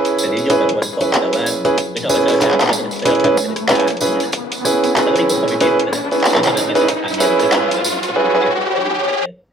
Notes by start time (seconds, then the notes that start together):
Already playing: C#4 E4 G#4 B4, riser
0.05 closed hi-hat, tambourine
0.18 tambourine
0.37 closed hi-hat, tambourine
0.50 C#4 E4 G#4 B4, closed hi-hat, tambourine
0.69 closed hi-hat
0.82 kick, cross-stick, tambourine
1.01 C#4 E4 G#4 B4, closed hi-hat, tambourine
1.14 clap, closed hi-hat, tambourine
1.33 closed hi-hat, tambourine
1.46 tambourine
1.65 C#4 E4 G#4 B4, closed hi-hat, tambourine
1.78 kick, closed hi-hat, tambourine
1.97 closed hi-hat, tambourine
2.09 C#4 E4 G#4 B4, cross-stick, tambourine
2.14 cross-stick
2.19 cross-stick
2.23 cross-stick
2.28 cross-stick, closed hi-hat, tambourine
2.30 cross-stick, closed hi-hat
2.32 cross-stick, closed hi-hat
2.36 closed hi-hat
2.38 cross-stick, closed hi-hat
2.40 C#4 E4 G#4 B4, clap, closed hi-hat, tambourine
2.42 closed hi-hat
2.51 clap
2.60 clap, closed hi-hat, tambourine
2.67 clap
2.73 tambourine
2.91 closed hi-hat, tambourine
2.96 closed hi-hat
2.99 closed hi-hat
3.02 C#4 E4 G#4 B4, closed hi-hat, tambourine
3.06 closed hi-hat
3.15 closed hi-hat
3.20 closed hi-hat
3.24 C#4 E4 G#4 B4, closed hi-hat
3.37 kick, tambourine
3.56 cross-stick, closed hi-hat, tambourine
3.69 C#4 E4 G#4 B4, clap, closed hi-hat, tambourine
3.75 closed hi-hat
3.80 closed hi-hat
3.87 kick, closed hi-hat, tambourine
3.90 closed hi-hat
3.97 closed hi-hat, tambourine
4.01 C#4 E4 G#4 B4
4.20 closed hi-hat, tambourine
4.32 kick, closed hi-hat, tambourine
4.52 closed hi-hat, tambourine
4.65 C#4 E4 G#4 B4, cross-stick, tambourine
4.84 closed hi-hat, tambourine
4.97 C#4 E4 G#4 B4, clap, closed hi-hat, tambourine
5.16 closed hi-hat, tambourine
5.29 tambourine
5.48 closed hi-hat, tambourine
5.60 C#4 E4 G#4 B4, closed hi-hat, tambourine
5.79 closed hi-hat
5.93 kick, cross-stick, tambourine
6.11 C#4 E4 G#4 B4, closed hi-hat, tambourine
6.20 closed hi-hat
6.24 clap, tambourine
6.31 closed hi-hat
6.35 clap
6.43 clap, closed hi-hat, tambourine
6.57 tambourine
6.75 C#4 E4 G#4 B4, closed hi-hat, tambourine
6.88 kick, closed hi-hat, tambourine
7.08 tambourine
7.14 closed hi-hat
7.20 C#4 E4 G#4 B4, tambourine
7.39 cross-stick, closed hi-hat, tambourine
7.52 C#4 E4 G#4 B4, clap, closed hi-hat, tambourine
7.71 closed hi-hat, tambourine
7.84 tambourine
8.03 closed hi-hat, tambourine
8.16 C#4 E4 G#4 B4, swell
8.35 C#4 E4 G#4 B4